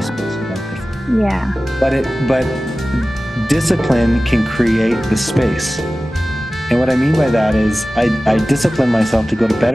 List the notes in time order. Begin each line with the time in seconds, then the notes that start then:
Already playing: A1
0.04 B4
0.18 E3 A3 D4 G4 B4, hi-hat pedal, ride
0.42 A4
0.56 G4, hi-hat pedal, ride
0.79 E1 F4
0.91 C2, ride
1.30 ride
1.56 D3 G3 C4 F4 A4
1.65 C5, hi-hat pedal, ride
1.91 ride
2.03 A#1 C3 F3 A#3 D#4 G4 A4, ride
2.40 D2 C3 F3 A#3 D#4 G4 A4, hi-hat pedal, ride
2.54 snare
2.66 snare
2.77 C2 A#4, hi-hat pedal, ride
3.02 D5, ride
3.15 A#1, ride
3.52 A1, hi-hat pedal, ride
3.79 D3 G3 C4 F4 A4
3.89 C2 C5, ride
4.28 D2 D5, ride
4.54 snare
4.65 A#1 C5, hi-hat pedal, ride
4.90 D3 G3 C4 F4 A4 A#4, ride
5.02 C2 G4, hi-hat pedal, ride
5.27 D3 G3 C4 F4 A4, muted upright bass stroke, ride
5.38 D2 A4, ride
5.66 ride
5.77 D#2 D3 G3 C4 F4 A4, hi-hat pedal, ride
6.12 F2 C5, hi-hat pedal, ride
6.27 D2
6.39 A#1
6.50 D#2 A4, ride
6.86 F2 A4, hi-hat pedal, ride
7.13 D3 G3 C4 F4 A4, snare, ride
7.25 D2 A#4, hi-hat pedal
7.50 D5, kick, crash
7.64 A#1
8.01 D2, ride
8.26 D3 G3 C4 F4 A4
8.37 A1 C5, hi-hat pedal, ride
8.63 snare, ride
8.74 A#1 A4, ride
9.00 muted upright bass stroke, snare
9.12 D#2, hi-hat pedal, ride
9.37 A#4, muted upright bass stroke
9.50 F2 D3 G3 C4 F4 A4, hi-hat pedal, ride